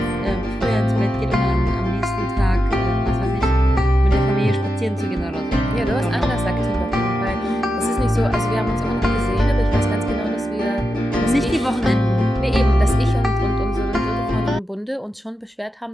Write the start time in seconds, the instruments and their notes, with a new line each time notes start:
Already playing: upright bass F1, steel-string acoustic guitar G2 D3 F3 A#3 D4 G4, clean electric guitar D4
0.25 upright bass G1, steel-string acoustic guitar F3 A#3 D4 G4
0.43 steel-string acoustic guitar F3 A#3 D4 G4
0.60 upright bass A1, steel-string acoustic guitar A3 C4 F4 G4
0.95 steel-string acoustic guitar A3 C4 F4 G4
1.14 upright bass C2
1.31 upright bass C2, steel-string acoustic guitar A3 C4 F4 G4
1.65 upright bass A1, steel-string acoustic guitar A3 C4 F4 G4
1.84 steel-string acoustic guitar C4 F4 G4
2.03 clean electric guitar F4
2.18 steel-string acoustic guitar C4 F4 G4
2.37 upright bass G1
2.53 steel-string acoustic guitar C4 F4 G4
2.70 upright bass A1, steel-string acoustic guitar A3 C4 F4 G4
3.05 upright bass A#1, steel-string acoustic guitar A3 C4 F4 G4
3.23 steel-string acoustic guitar C4 F4 G4
3.40 upright bass C2, steel-string acoustic guitar C3 D#3 G3 C4 D4 G4, clean electric guitar A4
3.75 upright bass C2, steel-string acoustic guitar G3 C4 D4 G4
4.10 steel-string acoustic guitar C3 D#3 G3 C4 D4 G4, upright bass C3
4.45 upright bass G2, steel-string acoustic guitar G3 C4 D4 G4
4.62 steel-string acoustic guitar G3 C4 D4 G4
4.98 steel-string acoustic guitar G3 C4 D4 G4
5.16 upright bass D#2
5.33 steel-string acoustic guitar G3 C4 D4 G4
5.51 upright bass A#1, steel-string acoustic guitar C3 D#3 G3 C4 D4 G4
5.85 upright bass A1, steel-string acoustic guitar G3 C4 D4 G4
6.04 steel-string acoustic guitar G3 C4 D4 G4
6.21 upright bass A#1, steel-string acoustic guitar A#2 D3 F3 A#3 D4 G4
6.57 steel-string acoustic guitar F3 A#3 D4 G4
6.74 upright bass D2
6.92 upright bass F2, steel-string acoustic guitar A#2 D3 F3 A#3 D4 G4
7.27 upright bass D2, steel-string acoustic guitar F3 A#3 D4 G4
7.44 steel-string acoustic guitar F3 A#3 D4 G4
7.63 clean electric guitar G4
7.80 steel-string acoustic guitar F3 A#3 D4 G4
7.97 upright bass A1
8.15 steel-string acoustic guitar F3 A#3 D4 G4
8.32 upright bass A#1, steel-string acoustic guitar A#2 D3 F3 A#3 D4 G4, clean electric guitar F4
8.67 upright bass F1, steel-string acoustic guitar F3 A#3 D4 G4
8.84 steel-string acoustic guitar F3 A#3 D4 G4
9.02 upright bass G1, steel-string acoustic guitar G2 D3 F3 A#3 D4 G4, clean electric guitar F4
9.37 upright bass G1, steel-string acoustic guitar F3 A#3 D4 G4
9.71 steel-string acoustic guitar G2 D3 F3 A#3 D4 G4, upright bass G2
10.06 upright bass D2, steel-string acoustic guitar F3 A#3 D4 G4
10.24 steel-string acoustic guitar F3 A#3 D4 G4
10.59 steel-string acoustic guitar F3 A#3 D4 G4
10.78 upright bass A#1
10.95 steel-string acoustic guitar F3 A#3 D4 G4
11.12 upright bass F1, steel-string acoustic guitar G2 D3 F3 A#3 D4 G4
11.47 upright bass G1, steel-string acoustic guitar F3 A#3 D4 G4
11.65 steel-string acoustic guitar F3 A#3 D4 G4
11.82 upright bass A1, steel-string acoustic guitar A3 C4 F4 G4
12.18 steel-string acoustic guitar A3 C4 F4 G4
12.35 upright bass C2
12.53 upright bass C2, steel-string acoustic guitar A3 C4 F4 G4
12.87 upright bass A1, steel-string acoustic guitar A3 C4 F4 G4
13.05 steel-string acoustic guitar C4 F4 G4
13.25 clean electric guitar G4
13.39 steel-string acoustic guitar C4 F4 G4
13.59 upright bass G1
13.75 steel-string acoustic guitar C4 F4 G4
13.93 upright bass A1, steel-string acoustic guitar A3 C4 F4 G4
14.28 upright bass A#1, steel-string acoustic guitar A3 C4 F4 G4
14.45 steel-string acoustic guitar C4 F4 G4, clean electric guitar D#4